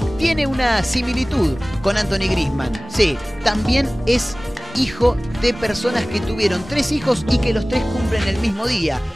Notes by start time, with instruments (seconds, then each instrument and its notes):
Already playing: ambient pad B3, fm electric piano B4 E5
0.00 sub bass G1, ambient pad D3 G3 E4, fm electric piano A3 B3 D4 E4 G4, kick, closed hi-hat
0.46 closed hi-hat
0.70 sub bass B1
0.92 finger snap, closed hi-hat
1.38 sub bass A1, kick, closed hi-hat
1.84 sub bass G1, ambient pad D4, closed hi-hat
2.28 sub bass F#1, fm electric piano A3 B3 D4 E4 G#4, kick, closed hi-hat
2.37 fm electric piano A4
2.74 finger snap, closed hi-hat
2.97 sub bass F#1, kick
3.19 sub bass F1, closed hi-hat
3.64 sub bass E1, ambient pad F#3 A3 E4, fm electric piano A3 B3 D4 E4 F#4, kick, closed hi-hat
4.09 closed hi-hat
4.55 finger snap, closed hi-hat
4.79 sub bass D1
5.01 sub bass D1, kick, closed hi-hat
5.24 closed hi-hat
5.91 fm electric piano A3 B3 D4 E4 F#4
7.27 sub bass A1, ambient pad C#3 A3 B3 G#5, fm electric piano A3 B3 C#4 E4 G#4, celesta B4, kick, closed hi-hat, crash
7.56 celesta E5
7.73 fm electric piano A3 B3 C4 E4 A4, closed hi-hat
7.80 fm electric piano C#4, celesta F#5
7.97 sub bass C#2
8.19 clap, closed hi-hat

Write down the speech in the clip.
tiene una similitud con Anthony Grisman. Sí, también es hijo de personas que tuvieron tres hijos y que los tres cumplen el mismo día.